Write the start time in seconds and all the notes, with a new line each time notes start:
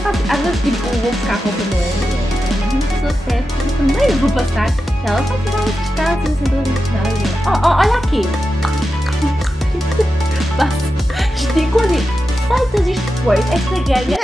Already playing: F#1 F#3 A3 E4 F#4 G#4 C#5 E5, riser
0.13 E3 F#3 A3 E4 F#4 G#4 C#5, kick, snare, closed hi-hat
0.25 snare
0.34 F#3 A3 E4 G#4 C#5, snare, closed hi-hat
0.43 F#3 A3 E4 F#4 G#4 C#5, snare, closed hi-hat
0.53 kick, snare, closed hi-hat
0.64 snare
0.73 F#3 G#3 A3 E4 G#4 C#5, snare, closed hi-hat
0.78 closed hi-hat
0.83 F#3 A3 E4 F#4 G#4 C#5 E5, snare, closed hi-hat
0.88 closed hi-hat
0.93 kick, snare, closed hi-hat, swell
1.03 F#3 F#4, snare
1.12 snare, closed hi-hat
1.22 A3 E4 F#4 G#4 C#5, snare, closed hi-hat
1.32 snare
1.45 snare
1.52 F#3 A3 E4 G#4 B4
1.59 snare
1.72 E1 F#3 G#3 D4 E4 F#4 G#4 C#5 F#5, kick, closed hi-hat, crash, downlifter
1.91 F#3 D4 E4 G#4 C#5, closed hi-hat
2.02 F#3 D4 E4 F#4 G#4 C#5 F#5, cross-stick, closed hi-hat
2.11 closed hi-hat
2.31 F#3 D4 E4 F#4 G#4 C#5 F#5, closed hi-hat
2.36 closed hi-hat
2.42 F#3 D4 E4 G#4 C#5, closed hi-hat
2.46 closed hi-hat
2.51 snare, closed hi-hat
2.61 G#4 G#5
2.71 closed hi-hat
2.81 F#3 D4 E4 G#4 D5, closed hi-hat
2.90 F#3 D4 E4 F#4 G#4 C#5 F#5, closed hi-hat
3.10 kick, cross-stick, open hi-hat
3.29 F#3 D4 E4 G#4 C#5 D5, kick, closed hi-hat
3.49 F#3 D4 E4 G#4 C#5, closed hi-hat
3.60 F#3 D4 E4 G#4 C#5, cross-stick, closed hi-hat
3.69 closed hi-hat
3.89 F#3 D4 E4 F#4 G#4 C#5 F#5, closed hi-hat
3.94 closed hi-hat
3.99 F#3 D4 E4 G#4 C#5, closed hi-hat
4.04 closed hi-hat
4.09 snare, closed hi-hat
4.19 E4 E5
4.28 closed hi-hat
4.39 F#3 D4 E4 G#4 D5, closed hi-hat
4.48 F#3 D4 E4 G#4 C#5, closed hi-hat
4.68 kick, open hi-hat
4.79 cross-stick
4.87 F#1 F#3 A3 E4 G#4 C#5 G#5, kick, closed hi-hat
5.07 F#3 A3 E4 G#4 C#5, closed hi-hat
5.18 F#3 A3 E4 G#4 C#5 G#5, cross-stick, closed hi-hat
5.27 closed hi-hat
5.47 F#3 A3 E4 G#4 C#5 G#5, closed hi-hat
5.52 closed hi-hat
5.57 F#3 A3 E4 G#4 C#5, closed hi-hat
5.62 closed hi-hat
5.67 snare, closed hi-hat
5.77 A4 A5
5.86 closed hi-hat
5.97 F#3 A3 E4 G#4 E5, closed hi-hat
6.06 F#3 A3 E4 G#4 C#5 G#5, closed hi-hat
6.26 kick, cross-stick, open hi-hat
6.45 F#3 A3 E4 G#4 C#5 E5, kick, closed hi-hat
6.65 F#3 A3 E4 G#4 C#5, closed hi-hat
6.76 F#3 A3 E4 G#4 C#5, cross-stick, closed hi-hat
6.85 closed hi-hat
7.05 F#3 A3 E4 G#4 C#5 G#5, closed hi-hat
7.10 closed hi-hat
7.15 F#3 A3 E4 G#4 C#5, closed hi-hat
7.20 closed hi-hat
7.25 snare, closed hi-hat
7.35 A4 A5
7.44 closed hi-hat
7.55 closed hi-hat
7.64 closed hi-hat
7.83 F#3 A3 E4 G#4 B4, kick, open hi-hat
7.94 cross-stick
8.03 D2 D3 F#3 D4 E4 F#4 A4 C#5 A5, kick, closed hi-hat, ride
8.23 F#3 D4 E4 A4 C#5, closed hi-hat
8.34 F#3 D4 E4 A4 C#5 A5, cross-stick, closed hi-hat
8.43 closed hi-hat
8.62 F#3 D4 E4 A4 C#5 A5, closed hi-hat
8.68 closed hi-hat
8.73 F#3 D4 E4 A4 C#5, closed hi-hat
8.78 closed hi-hat
8.82 snare, closed hi-hat
8.93 B4 B5
9.02 closed hi-hat
9.12 F#3 D4 E4 A4 D5, closed hi-hat
9.22 F#3 D4 E4 A4 C#5 A5, closed hi-hat
9.41 kick, cross-stick, open hi-hat
9.61 F#3 D4 E4 F#4 A4 C#5 F#5, kick, closed hi-hat, ride
9.81 F#3 D4 E4 A4 C#5, closed hi-hat
9.92 F#3 D4 E4 A4 C#5, cross-stick, closed hi-hat
10.01 closed hi-hat
10.20 F#3 D4 E4 A4 C#5 A5, closed hi-hat
10.26 closed hi-hat
10.31 F#3 D4 E4 A4 C#5, closed hi-hat
10.36 closed hi-hat
10.40 snare, closed hi-hat
10.51 A4 A5
10.60 closed hi-hat
10.71 F#3 D4 E4 A4 D5, closed hi-hat
10.80 F#3 D4 E4 A4 C#5, closed hi-hat
10.99 kick, open hi-hat
11.10 cross-stick
11.19 B1 F#3 A3 B3 D4 A4 C#5 A5, kick, closed hi-hat, ride
11.39 F#3 B3 D4 A4 C#5, closed hi-hat
11.49 F#3 B3 D4 A4 C#5 A5, cross-stick, closed hi-hat
11.59 closed hi-hat
11.78 F#3 B3 D4 A4 C#5 A5, closed hi-hat
11.84 closed hi-hat
11.89 F#3 B3 D4 A4 C#5, closed hi-hat
11.94 closed hi-hat
11.98 snare, closed hi-hat
12.09 B4 B5
12.18 closed hi-hat
12.28 F#3 B3 D4 A4 D5, closed hi-hat
12.37 F#3 B3 D4 A4 C#5 A5, closed hi-hat
12.57 kick, cross-stick, open hi-hat
12.77 F#3 B3 D4 F#4 A4 C#5 F#5, kick, closed hi-hat, ride
12.97 F#3 B3 D4 A4 C#5, snare, closed hi-hat
13.07 F#3 B3 D4 A4 C#5, cross-stick, closed hi-hat
13.17 closed hi-hat
13.36 F#3 B3 D4 A4 C#5 A5, closed hi-hat
13.42 closed hi-hat
13.47 F#3 B3 D4 A4 C#5, closed hi-hat
13.52 closed hi-hat
13.56 snare, closed hi-hat
13.67 C#5 C#6
13.76 closed hi-hat
13.86 kick, closed hi-hat
13.95 snare, closed hi-hat
14.09 snare